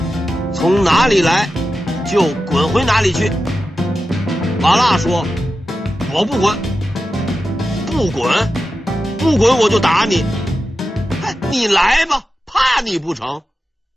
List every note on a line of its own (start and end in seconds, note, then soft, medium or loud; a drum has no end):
0.00 0.11 F3 medium
0.00 0.11 C4 medium
0.00 0.11 E4 medium
0.13 0.29 D#2 medium
0.13 0.26 F3 medium
0.13 0.26 C4 medium
0.13 0.26 F4 medium
0.13 closed hi-hat soft
0.28 0.53 D2 loud
0.28 0.60 F3 loud
0.28 0.60 A3 medium
0.28 0.60 C4 loud
0.28 0.60 E4 loud
0.28 kick loud
0.28 closed hi-hat medium
0.28 muted conga medium
0.60 0.74 D2 medium
0.60 0.78 F3 medium
0.60 0.78 C4 loud
0.60 0.78 E4 loud
0.60 closed hi-hat medium
0.60 muted conga soft
0.77 kick medium
0.77 closed hi-hat soft
0.91 1.05 D2 loud
0.91 1.23 F3 medium
0.91 1.23 A3 medium
0.91 1.23 C4 medium
0.91 1.23 D4 loud
0.91 muted clean electric guitar stroke soft
0.91 snare loud
0.91 closed hi-hat medium
0.91 high conga medium
1.08 muted clean electric guitar stroke soft
1.23 1.37 D3 loud
1.23 1.41 F3 medium
1.23 1.41 C4 medium
1.23 1.41 F4 medium
1.23 closed hi-hat medium
1.23 muted conga medium
1.23 low conga medium
1.41 muted clean electric guitar stroke soft
1.41 snare soft
1.41 closed hi-hat soft
1.54 1.79 F3 medium
1.54 1.79 A3 medium
1.54 1.79 C4 medium
1.54 1.79 E4 medium
1.54 muted clean electric guitar stroke soft
1.54 kick loud
1.54 closed hi-hat loud
1.54 muted conga medium
1.72 muted clean electric guitar stroke medium
1.72 muted fingered electric bass stroke soft
1.72 snare soft
1.72 closed hi-hat soft
1.87 2.01 D2 medium
1.87 2.08 F3 medium
1.87 2.04 C4 medium
1.87 2.03 E4 loud
1.87 2.04 G5 medium
1.87 closed hi-hat medium
2.04 2.19 F5 medium
2.04 muted clean electric guitar stroke soft
2.04 snare soft
2.04 closed hi-hat medium
2.19 2.35 D5 medium
2.19 muted clean electric guitar stroke soft
2.19 snare loud
2.19 closed hi-hat medium
2.19 high conga medium
2.36 2.66 B4 medium
2.36 muted clean electric guitar stroke soft
2.36 high conga medium
2.51 2.65 F2 loud
2.51 2.64 F3 medium
2.51 2.65 C4 medium
2.51 2.65 E4 medium
2.51 open hi-hat medium
2.68 2.80 G#1 medium
2.68 2.81 F3 medium
2.68 2.80 C4 medium
2.68 2.80 F4 medium
2.68 2.98 A4 medium
2.68 closed hi-hat soft
2.83 3.08 G1 loud
2.83 kick loud
2.83 closed hi-hat medium
2.83 muted conga medium
3.00 snare soft
3.00 closed hi-hat soft
3.14 3.28 G1 medium
3.14 3.35 F3 medium
3.14 3.46 F3 medium
3.14 3.46 A3 medium
3.14 3.46 B3 medium
3.14 3.36 B3 medium
3.14 3.46 E4 medium
3.14 3.36 E4 medium
3.14 closed hi-hat medium
3.14 muted conga soft
3.32 kick loud
3.32 closed hi-hat soft
3.45 3.60 G1 medium
3.45 muted clean electric guitar stroke soft
3.45 snare loud
3.45 closed hi-hat medium
3.45 high conga medium
3.63 muted clean electric guitar stroke soft
3.78 3.92 G2 loud
3.78 3.95 F3 medium
3.78 4.02 F3 medium
3.78 4.02 A3 medium
3.78 4.02 B3 medium
3.78 3.94 B3 medium
3.78 4.02 F4 medium
3.78 3.94 F4 medium
3.78 closed hi-hat medium
3.78 muted conga medium
3.95 muted clean electric guitar stroke soft
3.95 closed hi-hat soft
4.09 4.24 G2 medium
4.09 muted clean electric guitar stroke soft
4.09 snare medium
4.09 muted conga medium
4.26 4.58 F3 medium
4.26 4.58 A3 medium
4.26 4.58 B3 medium
4.26 4.58 E4 medium
4.26 muted clean electric guitar stroke soft
4.26 snare medium
4.41 4.55 G2 medium
4.41 4.59 F3 medium
4.41 4.58 B3 medium
4.41 4.57 E4 medium
4.41 4.72 A4 medium
4.41 snare medium
4.59 4.70 F2 medium
4.59 muted clean electric guitar stroke soft
4.59 snare medium
4.73 4.90 G4 medium
4.73 4.89 B4 medium
4.73 muted clean electric guitar stroke soft
4.73 snare loud
4.73 high conga medium
4.90 5.02 G#1 loud
4.90 5.05 B4 medium
4.90 muted clean electric guitar stroke soft
4.90 snare medium
4.90 high conga medium
5.05 5.19 G1 loud
5.05 5.19 F3 medium
5.05 5.19 B3 medium
5.05 5.19 E4 medium
5.05 5.21 D5 medium
5.05 snare loud
5.22 5.34 F#1 medium
5.22 5.35 F3 medium
5.22 5.35 B3 medium
5.22 5.34 F4 medium
5.22 5.53 A4 medium
5.22 snare medium
5.37 5.50 F1 loud
5.37 kick loud
5.37 closed hi-hat medium
5.37 muted conga medium
5.68 5.86 G3 medium
5.68 5.86 A3 medium
5.68 5.87 E4 medium
5.68 closed hi-hat medium
5.68 muted conga soft
5.86 5.97 G1 medium
5.86 kick medium
5.86 closed hi-hat soft
6.00 muted clean electric guitar stroke soft
6.00 snare loud
6.00 closed hi-hat medium
6.00 high conga medium
6.17 6.25 C4 medium
6.17 6.25 E4 medium
6.17 muted clean electric guitar stroke soft
6.17 muted fingered electric bass stroke medium
6.17 closed hi-hat soft
6.32 6.46 E1 medium
6.32 6.50 G3 medium
6.32 6.72 G3 medium
6.32 6.72 A3 medium
6.32 6.49 A3 medium
6.32 6.72 C4 medium
6.32 6.72 E4 loud
6.32 6.49 F4 medium
6.32 closed hi-hat medium
6.32 muted conga medium
6.49 muted clean electric guitar stroke soft
6.49 snare soft
6.49 closed hi-hat soft
6.63 6.89 G1 loud
6.63 muted clean electric guitar stroke soft
6.63 kick medium
6.63 closed hi-hat medium
6.63 muted conga medium
6.81 muted clean electric guitar stroke soft
6.81 snare soft
6.81 closed hi-hat soft
6.95 7.13 G3 medium
6.95 7.13 A3 medium
6.95 7.12 E4 medium
6.95 closed hi-hat medium
7.13 7.28 F1 medium
7.13 7.28 G3 medium
7.13 7.28 A3 medium
7.13 7.28 C4 medium
7.13 7.28 F4 loud
7.13 muted clean electric guitar stroke soft
7.13 snare soft
7.13 closed hi-hat soft
7.27 7.53 G1 loud
7.27 muted clean electric guitar stroke soft
7.27 snare loud
7.27 closed hi-hat medium
7.27 high conga medium
7.45 8.07 G3 medium
7.45 8.07 A3 medium
7.45 8.07 C4 medium
7.45 8.07 E4 medium
7.45 muted clean electric guitar stroke soft
7.45 closed hi-hat soft
7.45 high conga medium
7.59 7.73 A1 medium
7.59 7.74 G3 medium
7.59 7.74 A3 medium
7.59 7.74 E4 medium
7.59 open hi-hat medium
7.76 7.89 G3 medium
7.76 7.89 A3 medium
7.76 7.89 F4 medium
7.76 closed hi-hat soft
7.91 8.05 F1 loud
7.91 kick loud
7.91 closed hi-hat medium
7.91 muted conga medium
8.09 snare soft
8.09 closed hi-hat soft
8.23 8.45 G3 medium
8.23 8.45 A3 medium
8.23 8.45 E4 medium
8.23 closed hi-hat medium
8.23 muted conga soft
8.41 8.52 A1 medium
8.41 kick medium
8.41 closed hi-hat soft
8.55 muted clean electric guitar stroke soft
8.55 snare loud
8.55 closed hi-hat medium
8.55 high conga medium
8.72 8.80 C4 medium
8.72 8.80 E4 medium
8.72 muted clean electric guitar stroke soft
8.72 muted fingered electric bass stroke soft
8.87 9.01 A1 loud
8.87 9.05 G3 medium
8.87 9.27 G3 medium
8.87 9.04 A3 medium
8.87 9.27 A3 medium
8.87 9.27 C4 medium
8.87 9.04 F4 medium
8.87 9.27 G4 loud
8.87 closed hi-hat medium
8.87 muted conga medium
8.87 low conga medium
9.04 muted clean electric guitar stroke soft
9.04 closed hi-hat soft
9.19 9.44 G1 loud
9.19 muted clean electric guitar stroke soft
9.19 closed hi-hat medium
9.19 muted conga medium
9.36 muted clean electric guitar stroke medium
9.36 kick loud
9.51 9.69 G3 medium
9.51 9.68 A3 medium
9.51 9.67 E4 medium
9.51 snare soft
9.51 closed hi-hat medium
9.68 9.80 G1 medium
9.68 9.83 G3 loud
9.68 9.83 A3 medium
9.68 9.83 C4 medium
9.68 9.83 E4 loud
9.68 muted clean electric guitar stroke soft
9.68 snare soft
9.68 closed hi-hat medium
9.83 muted clean electric guitar stroke soft
9.83 snare loud
9.83 closed hi-hat medium
9.83 high conga medium
10.00 10.62 G3 medium
10.00 10.62 A3 medium
10.00 10.62 C4 medium
10.00 10.07 D4 medium
10.00 muted clean electric guitar stroke soft
10.00 high conga medium
10.07 10.65 E4 medium
10.15 10.28 A1 medium
10.15 10.29 G3 medium
10.15 10.30 A3 medium
10.15 10.30 E4 medium
10.15 kick medium
10.15 open hi-hat medium
10.32 10.45 G3 medium
10.32 10.45 A3 medium
10.32 10.45 F4 medium
10.32 snare soft
10.32 closed hi-hat soft
10.47 10.61 F1 loud
10.47 kick loud
10.47 closed hi-hat medium
10.47 muted conga medium
10.79 11.00 G3 medium
10.79 11.00 A3 medium
10.79 11.00 E4 loud
10.79 closed hi-hat medium
10.79 muted conga soft
10.96 11.08 G1 medium
10.96 kick loud
10.96 closed hi-hat soft
11.10 muted clean electric guitar stroke soft
11.10 snare loud
11.10 closed hi-hat loud
11.10 high conga medium
11.27 11.35 C4 medium
11.27 11.35 F4 medium
11.27 muted clean electric guitar stroke soft
11.27 muted fingered electric bass stroke medium
11.42 11.54 E1 medium
11.42 11.54 G3 medium
11.42 11.54 A3 medium
11.42 11.54 C4 medium
11.42 11.54 E4 medium
11.42 11.54 F4 medium
11.42 open hi-hat medium
11.42 muted conga medium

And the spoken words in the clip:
：“从哪里来就滚回哪里去。”瓦剌说：“我不滚。”不滚，不滚，我就打你！嗨，你来吧，怕你不成？